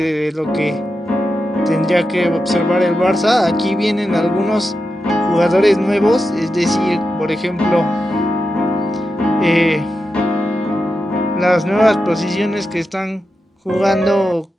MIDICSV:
0, 0, Header, 1, 2, 480
1, 0, Start_track
1, 0, Key_signature, -5, "minor"
1, 0, Tempo, 638298
1, 1884, Time_signature, 4, 2, 24, 8
1, 10771, End_track
2, 0, Start_track
2, 0, Title_t, "Grand piano"
2, 0, Program_c, 0, 0
2, 121, Control_c, 0, 64, 127
2, 330, Note_on_c, 0, 56, 66
2, 337, Note_on_c, 0, 58, 58
2, 350, Note_on_c, 0, 60, 55
2, 359, Note_on_c, 0, 61, 60
2, 364, Note_on_c, 0, 65, 73
2, 751, Note_off_c, 0, 56, 0
2, 754, Note_off_c, 0, 58, 0
2, 761, Note_off_c, 0, 60, 0
2, 765, Note_off_c, 0, 61, 0
2, 768, Note_off_c, 0, 65, 0
2, 811, Note_on_c, 0, 56, 82
2, 820, Note_on_c, 0, 58, 75
2, 830, Note_on_c, 0, 60, 66
2, 836, Note_on_c, 0, 61, 74
2, 847, Note_on_c, 0, 65, 80
2, 1123, Note_off_c, 0, 56, 0
2, 1127, Note_off_c, 0, 58, 0
2, 1132, Note_off_c, 0, 60, 0
2, 1135, Note_off_c, 0, 61, 0
2, 1140, Note_off_c, 0, 65, 0
2, 1155, Note_on_c, 0, 56, 73
2, 1163, Note_on_c, 0, 58, 65
2, 1173, Note_on_c, 0, 60, 65
2, 1181, Note_on_c, 0, 61, 69
2, 1191, Note_on_c, 0, 63, 78
2, 1591, Note_off_c, 0, 56, 0
2, 1596, Note_off_c, 0, 58, 0
2, 1601, Note_off_c, 0, 60, 0
2, 1605, Note_off_c, 0, 61, 0
2, 1610, Note_off_c, 0, 63, 0
2, 1634, Note_on_c, 0, 56, 67
2, 1644, Note_on_c, 0, 58, 65
2, 1653, Note_on_c, 0, 60, 68
2, 1663, Note_on_c, 0, 61, 65
2, 1672, Note_on_c, 0, 65, 71
2, 1855, Note_off_c, 0, 56, 0
2, 1860, Note_off_c, 0, 58, 0
2, 1865, Note_off_c, 0, 60, 0
2, 1870, Note_off_c, 0, 61, 0
2, 1872, Note_on_c, 0, 56, 95
2, 1874, Note_off_c, 0, 65, 0
2, 1880, Note_on_c, 0, 58, 94
2, 1888, Note_on_c, 0, 60, 88
2, 1895, Control_c, 0, 64, 0
2, 1899, Note_on_c, 0, 63, 77
2, 1908, Note_on_c, 0, 65, 109
2, 2033, Control_c, 0, 64, 127
2, 2207, Note_off_c, 0, 56, 0
2, 2211, Note_off_c, 0, 58, 0
2, 2215, Note_off_c, 0, 60, 0
2, 2221, Note_off_c, 0, 63, 0
2, 2225, Note_off_c, 0, 65, 0
2, 2254, Note_on_c, 0, 56, 62
2, 2264, Note_on_c, 0, 58, 60
2, 2273, Note_on_c, 0, 60, 56
2, 2283, Note_on_c, 0, 63, 58
2, 2292, Note_on_c, 0, 65, 67
2, 2564, Note_off_c, 0, 56, 0
2, 2569, Note_off_c, 0, 58, 0
2, 2573, Note_off_c, 0, 60, 0
2, 2578, Note_off_c, 0, 63, 0
2, 2583, Note_off_c, 0, 65, 0
2, 2593, Note_on_c, 0, 56, 67
2, 2606, Note_on_c, 0, 58, 60
2, 2612, Note_on_c, 0, 60, 65
2, 2623, Note_on_c, 0, 63, 66
2, 2632, Note_on_c, 0, 65, 73
2, 3031, Note_off_c, 0, 56, 0
2, 3037, Note_off_c, 0, 58, 0
2, 3040, Note_off_c, 0, 60, 0
2, 3045, Note_off_c, 0, 63, 0
2, 3050, Note_off_c, 0, 65, 0
2, 3076, Note_on_c, 0, 56, 85
2, 3085, Note_on_c, 0, 58, 69
2, 3095, Note_on_c, 0, 60, 75
2, 3104, Note_on_c, 0, 63, 74
2, 3113, Note_on_c, 0, 65, 91
2, 3728, Note_off_c, 0, 56, 0
2, 3732, Note_off_c, 0, 58, 0
2, 3737, Note_off_c, 0, 60, 0
2, 3742, Note_off_c, 0, 63, 0
2, 3746, Note_off_c, 0, 65, 0
2, 3792, Note_on_c, 0, 56, 92
2, 3803, Note_on_c, 0, 58, 82
2, 3812, Note_on_c, 0, 60, 91
2, 3822, Note_on_c, 0, 63, 86
2, 3831, Note_on_c, 0, 68, 110
2, 4127, Note_off_c, 0, 56, 0
2, 4133, Note_off_c, 0, 58, 0
2, 4137, Note_off_c, 0, 60, 0
2, 4142, Note_off_c, 0, 63, 0
2, 4147, Note_off_c, 0, 68, 0
2, 4168, Note_on_c, 0, 56, 67
2, 4176, Note_on_c, 0, 58, 60
2, 4187, Note_on_c, 0, 60, 64
2, 4195, Note_on_c, 0, 63, 62
2, 4206, Note_on_c, 0, 68, 71
2, 4481, Note_off_c, 0, 56, 0
2, 4485, Note_off_c, 0, 58, 0
2, 4491, Note_off_c, 0, 60, 0
2, 4495, Note_off_c, 0, 63, 0
2, 4500, Note_off_c, 0, 68, 0
2, 4511, Note_on_c, 0, 56, 67
2, 4522, Note_on_c, 0, 58, 76
2, 4529, Note_on_c, 0, 60, 70
2, 4538, Note_on_c, 0, 63, 71
2, 4548, Note_on_c, 0, 65, 81
2, 4949, Note_off_c, 0, 56, 0
2, 4955, Note_off_c, 0, 58, 0
2, 4958, Note_off_c, 0, 60, 0
2, 4963, Note_off_c, 0, 63, 0
2, 4968, Note_off_c, 0, 65, 0
2, 4991, Note_on_c, 0, 56, 80
2, 5003, Note_on_c, 0, 58, 81
2, 5013, Note_on_c, 0, 60, 81
2, 5020, Note_on_c, 0, 63, 78
2, 5028, Note_on_c, 0, 68, 88
2, 5646, Note_off_c, 0, 56, 0
2, 5651, Note_off_c, 0, 58, 0
2, 5656, Note_off_c, 0, 60, 0
2, 5660, Note_off_c, 0, 63, 0
2, 5664, Note_off_c, 0, 68, 0
2, 5707, Note_on_c, 0, 56, 106
2, 5716, Note_on_c, 0, 58, 91
2, 5726, Note_on_c, 0, 60, 89
2, 5735, Note_on_c, 0, 63, 82
2, 5746, Note_on_c, 0, 68, 105
2, 6045, Note_off_c, 0, 56, 0
2, 6049, Note_off_c, 0, 58, 0
2, 6054, Note_off_c, 0, 60, 0
2, 6059, Note_off_c, 0, 63, 0
2, 6064, Note_off_c, 0, 68, 0
2, 6084, Note_on_c, 0, 56, 72
2, 6095, Note_on_c, 0, 58, 69
2, 6103, Note_on_c, 0, 60, 65
2, 6113, Note_on_c, 0, 63, 68
2, 6121, Note_on_c, 0, 65, 82
2, 6399, Note_off_c, 0, 56, 0
2, 6405, Note_off_c, 0, 58, 0
2, 6409, Note_off_c, 0, 60, 0
2, 6413, Note_off_c, 0, 63, 0
2, 6417, Note_off_c, 0, 65, 0
2, 6426, Note_on_c, 0, 56, 68
2, 6437, Note_on_c, 0, 58, 70
2, 6444, Note_on_c, 0, 60, 69
2, 6454, Note_on_c, 0, 63, 70
2, 6464, Note_on_c, 0, 65, 81
2, 6867, Note_off_c, 0, 56, 0
2, 6872, Note_off_c, 0, 58, 0
2, 6876, Note_off_c, 0, 60, 0
2, 6881, Note_off_c, 0, 63, 0
2, 6886, Note_off_c, 0, 65, 0
2, 6907, Note_on_c, 0, 56, 88
2, 6917, Note_on_c, 0, 58, 83
2, 6926, Note_on_c, 0, 60, 78
2, 6936, Note_on_c, 0, 63, 82
2, 6946, Note_on_c, 0, 68, 88
2, 7563, Note_off_c, 0, 56, 0
2, 7568, Note_off_c, 0, 58, 0
2, 7573, Note_off_c, 0, 60, 0
2, 7578, Note_off_c, 0, 63, 0
2, 7583, Note_off_c, 0, 68, 0
2, 7629, Note_on_c, 0, 56, 107
2, 7639, Note_on_c, 0, 58, 94
2, 7648, Note_on_c, 0, 60, 92
2, 7657, Note_on_c, 0, 63, 91
2, 7664, Note_on_c, 0, 65, 108
2, 7966, Note_off_c, 0, 56, 0
2, 7971, Note_off_c, 0, 58, 0
2, 7975, Note_off_c, 0, 60, 0
2, 7980, Note_off_c, 0, 63, 0
2, 7983, Note_off_c, 0, 65, 0
2, 8006, Note_on_c, 0, 56, 69
2, 8014, Note_on_c, 0, 58, 62
2, 8025, Note_on_c, 0, 60, 59
2, 8034, Note_on_c, 0, 63, 65
2, 8043, Note_on_c, 0, 65, 77
2, 8320, Note_off_c, 0, 56, 0
2, 8324, Note_off_c, 0, 58, 0
2, 8329, Note_off_c, 0, 60, 0
2, 8334, Note_off_c, 0, 63, 0
2, 8339, Note_off_c, 0, 65, 0
2, 8350, Note_on_c, 0, 56, 73
2, 8360, Note_on_c, 0, 58, 69
2, 8368, Note_on_c, 0, 60, 73
2, 8378, Note_on_c, 0, 63, 68
2, 8390, Note_on_c, 0, 65, 85
2, 8789, Note_off_c, 0, 56, 0
2, 8794, Note_off_c, 0, 58, 0
2, 8798, Note_off_c, 0, 60, 0
2, 8803, Note_off_c, 0, 63, 0
2, 8809, Note_off_c, 0, 65, 0
2, 8828, Note_on_c, 0, 56, 84
2, 8838, Note_on_c, 0, 58, 75
2, 8846, Note_on_c, 0, 60, 77
2, 8858, Note_on_c, 0, 62, 62
2, 8867, Note_on_c, 0, 68, 89
2, 8904, Note_on_c, 0, 63, 70
2, 8907, Note_off_c, 0, 62, 0
2, 9484, Note_off_c, 0, 56, 0
2, 9489, Note_off_c, 0, 58, 0
2, 9493, Note_off_c, 0, 60, 0
2, 9503, Note_off_c, 0, 68, 0
2, 9522, Note_off_c, 0, 63, 0
2, 9575, Control_c, 0, 64, 0
2, 9706, Control_c, 0, 64, 127
2, 10291, Note_on_c, 0, 46, 44
2, 10296, Note_on_c, 0, 56, 44
2, 10297, Note_on_c, 0, 61, 56
2, 10298, Note_on_c, 0, 72, 79
2, 10433, Note_off_c, 0, 72, 0
2, 10436, Note_on_c, 0, 75, 88
2, 10534, Note_off_c, 0, 75, 0
2, 10541, Note_on_c, 0, 73, 84
2, 10756, Note_off_c, 0, 73, 0
2, 10771, Note_off_c, 0, 46, 0
2, 10771, Note_off_c, 0, 56, 0
2, 10771, Note_off_c, 0, 61, 0
2, 10771, End_track
0, 0, End_of_file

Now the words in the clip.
de lo que tendría que observar el Barça. Aquí vienen algunos jugadores nuevos, es decir, por ejemplo, eh, las nuevas posiciones que están jugando